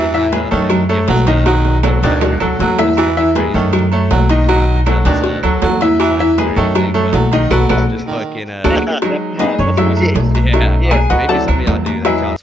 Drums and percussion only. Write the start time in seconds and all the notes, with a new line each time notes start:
0.14 high conga
0.33 cowbell, high conga, low timbale, low agogo
0.51 low agogo
0.69 cowbell, high conga, low conga, low agogo, claves
0.90 high conga, low agogo
1.08 cowbell, high conga, low timbale
1.27 cowbell, high conga, low agogo
1.46 cowbell, high conga, high timbale, low agogo, claves
1.65 high conga, high timbale
1.83 cowbell, high conga, high timbale, low agogo, claves
2.02 cowbell, high conga, low agogo
2.21 cowbell, high conga, low timbale
2.40 high conga, low agogo, claves
2.59 cowbell, high conga
2.79 cowbell, high conga, low timbale, low agogo
2.97 cowbell, high conga, low agogo, claves
3.16 high conga
3.35 cowbell, high conga, low timbale, low agogo
3.54 high conga, low agogo
3.73 cowbell, high conga, low conga, low agogo, claves
3.92 high conga, low agogo
4.11 cowbell, high conga, low timbale
4.29 cowbell, high conga, low agogo
4.49 cowbell, low agogo, claves
4.86 cowbell, high conga, low timbale, low agogo, claves
5.05 cowbell, high conga, low agogo
5.24 cowbell, high conga
5.43 high conga, low agogo, claves
5.62 cowbell, high conga, low timbale
5.81 cowbell, high conga, low agogo
6.00 cowbell, high conga, low agogo, claves
6.20 high conga
6.38 cowbell, high conga, low timbale, low agogo
6.57 low agogo
6.75 cowbell, high conga, low conga, low agogo, claves
6.94 high conga, low conga, low agogo
7.13 cowbell, high conga, low timbale
7.32 cowbell, high conga, low agogo
7.51 cowbell, high conga, high timbale, claves
7.69 cowbell, high conga, high timbale, claves
8.64 cowbell, high conga, high timbale, claves
9.01 cowbell, high conga, low agogo, claves
9.21 high conga
9.39 cowbell, high conga, low timbale, low agogo
9.59 low agogo
9.77 cowbell, high conga, low conga, low agogo, claves
9.97 high conga, low conga, low agogo
10.15 cowbell, high conga, low timbale
10.35 cowbell, high conga, low agogo
10.53 cowbell, high conga, low agogo, claves
10.73 high conga
10.91 cowbell, high conga, low timbale, low agogo, claves
11.10 cowbell, low agogo
11.29 cowbell, high conga
11.48 low agogo, claves
11.67 cowbell, high conga, low timbale
11.86 cowbell, high conga, low agogo
12.04 cowbell, high conga, low agogo, claves
12.23 high conga